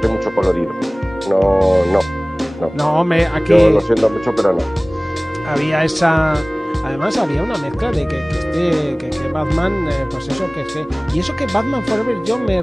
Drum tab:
HH |x-x-x-x-o-x-x-x-|x-xxx-x-x-x-x-x-|x-x-x-x-x-xxx-x-|x-xxx-x-x-x-x-x-|
SD |----o-------o---|----o--o----o---|----o-------o---|----o--o----o---|
BD |o-o--o-o--------|o-o-----o------o|o-o--o-oo-o-----|o-o-----o------o|